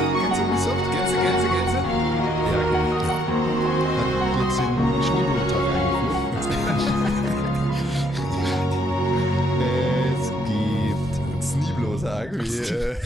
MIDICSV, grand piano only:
0, 0, Header, 1, 2, 480
1, 0, Start_track
1, 0, Key_signature, 6, "major"
1, 0, Tempo, 688863
1, 1287, Time_signature, 4, 2, 24, 8
1, 1782, Tempo, 729040
1, 2742, Tempo, 760456
1, 3702, Tempo, 811908
1, 4182, Tempo, 874636
1, 4662, Tempo, 940439
1, 5142, Tempo, 900901
1, 6582, Tempo, 883652
1, 7670, End_track
2, 0, Start_track
2, 0, Title_t, "Grand piano"
2, 0, Program_c, 0, 0
2, 0, Control_c, 0, 64, 127
2, 0, Note_on_c, 0, 42, 89
2, 0, Note_on_c, 0, 49, 77
2, 0, Note_on_c, 0, 66, 84
2, 0, Note_on_c, 0, 70, 91
2, 0, Note_on_c, 0, 73, 80
2, 0, Note_on_c, 0, 78, 82
2, 101, Note_on_c, 0, 85, 87
2, 167, Note_off_c, 0, 78, 0
2, 216, Note_on_c, 0, 78, 95
2, 290, Note_off_c, 0, 85, 0
2, 305, Note_off_c, 0, 42, 0
2, 341, Note_on_c, 0, 42, 84
2, 407, Note_off_c, 0, 78, 0
2, 457, Note_off_c, 0, 49, 0
2, 457, Note_on_c, 0, 49, 75
2, 566, Note_off_c, 0, 66, 0
2, 566, Note_on_c, 0, 66, 78
2, 644, Note_off_c, 0, 49, 0
2, 691, Note_off_c, 0, 73, 0
2, 691, Note_on_c, 0, 73, 80
2, 758, Note_off_c, 0, 66, 0
2, 797, Note_off_c, 0, 42, 0
2, 818, Note_off_c, 0, 70, 0
2, 818, Note_on_c, 0, 70, 88
2, 880, Note_off_c, 0, 73, 0
2, 929, Note_on_c, 0, 78, 80
2, 1003, Note_off_c, 0, 70, 0
2, 1043, Note_on_c, 0, 85, 91
2, 1119, Note_off_c, 0, 78, 0
2, 1166, Note_on_c, 0, 78, 84
2, 1237, Note_off_c, 0, 85, 0
2, 1285, Note_on_c, 0, 39, 93
2, 1287, Note_off_c, 0, 78, 0
2, 1301, Control_c, 0, 64, 0
2, 1404, Control_c, 0, 64, 127
2, 1404, Note_on_c, 0, 46, 76
2, 1530, Note_on_c, 0, 66, 78
2, 1604, Note_off_c, 0, 46, 0
2, 1648, Note_on_c, 0, 75, 76
2, 1731, Note_off_c, 0, 66, 0
2, 1780, Note_on_c, 0, 70, 88
2, 1850, Note_off_c, 0, 75, 0
2, 1905, Note_on_c, 0, 78, 83
2, 1972, Note_off_c, 0, 70, 0
2, 2021, Note_on_c, 0, 87, 85
2, 2095, Note_off_c, 0, 78, 0
2, 2133, Note_on_c, 0, 78, 94
2, 2213, Note_off_c, 0, 87, 0
2, 2233, Note_off_c, 0, 39, 0
2, 2255, Note_on_c, 0, 39, 93
2, 2257, Note_off_c, 0, 78, 0
2, 2275, Control_c, 0, 64, 0
2, 2378, Control_c, 0, 64, 127
2, 2382, Note_on_c, 0, 51, 74
2, 2503, Note_on_c, 0, 66, 75
2, 2574, Note_off_c, 0, 51, 0
2, 2633, Note_on_c, 0, 75, 77
2, 2695, Note_off_c, 0, 66, 0
2, 2744, Note_on_c, 0, 72, 81
2, 2818, Note_off_c, 0, 75, 0
2, 2864, Note_on_c, 0, 78, 80
2, 2931, Note_off_c, 0, 72, 0
2, 2985, Note_on_c, 0, 87, 83
2, 3051, Note_off_c, 0, 78, 0
2, 3100, Note_on_c, 0, 78, 74
2, 3172, Note_off_c, 0, 87, 0
2, 3187, Note_off_c, 0, 39, 0
2, 3217, Note_off_c, 0, 78, 0
2, 3220, Note_on_c, 0, 37, 77
2, 3228, Control_c, 0, 64, 0
2, 3327, Control_c, 0, 64, 127
2, 3339, Note_on_c, 0, 49, 68
2, 3453, Note_on_c, 0, 66, 73
2, 3531, Note_off_c, 0, 49, 0
2, 3587, Note_on_c, 0, 70, 71
2, 3651, Note_off_c, 0, 66, 0
2, 3706, Note_on_c, 0, 73, 73
2, 3776, Note_off_c, 0, 70, 0
2, 3829, Note_on_c, 0, 78, 66
2, 3892, Note_off_c, 0, 73, 0
2, 3940, Note_on_c, 0, 82, 68
2, 4015, Note_off_c, 0, 78, 0
2, 4060, Note_on_c, 0, 78, 76
2, 4134, Note_off_c, 0, 82, 0
2, 4160, Note_off_c, 0, 37, 0
2, 4183, Note_off_c, 0, 78, 0
2, 4186, Note_on_c, 0, 37, 78
2, 4195, Control_c, 0, 64, 0
2, 4301, Control_c, 0, 64, 127
2, 4305, Note_on_c, 0, 44, 58
2, 4427, Note_on_c, 0, 65, 64
2, 4493, Note_off_c, 0, 44, 0
2, 4545, Note_on_c, 0, 71, 58
2, 4616, Note_off_c, 0, 65, 0
2, 4668, Note_on_c, 0, 75, 67
2, 4734, Note_off_c, 0, 71, 0
2, 4787, Note_on_c, 0, 77, 61
2, 4855, Note_off_c, 0, 75, 0
2, 4901, Note_on_c, 0, 83, 62
2, 4980, Note_off_c, 0, 77, 0
2, 5032, Note_on_c, 0, 77, 60
2, 5095, Note_off_c, 0, 83, 0
2, 5123, Note_off_c, 0, 37, 0
2, 5146, Note_off_c, 0, 77, 0
2, 5146, Note_on_c, 0, 42, 57
2, 5153, Control_c, 0, 64, 0
2, 5184, Note_on_c, 0, 54, 54
2, 5224, Note_on_c, 0, 61, 59
2, 5258, Note_on_c, 0, 66, 59
2, 5288, Control_c, 0, 64, 127
2, 5295, Note_on_c, 0, 70, 59
2, 5331, Note_on_c, 0, 78, 57
2, 7095, Note_off_c, 0, 42, 0
2, 7134, Note_off_c, 0, 54, 0
2, 7175, Note_off_c, 0, 61, 0
2, 7210, Note_off_c, 0, 66, 0
2, 7247, Note_off_c, 0, 70, 0
2, 7284, Note_off_c, 0, 78, 0
2, 7670, End_track
0, 0, End_of_file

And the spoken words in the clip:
Kennst du Ubisoft? Kennst du, kennst du, kennst du? Ja, kenne ich. Ja. Hat jetzt den Schneeblotag eingeführt. es gibt Sneeblo-Tag, wie, äh,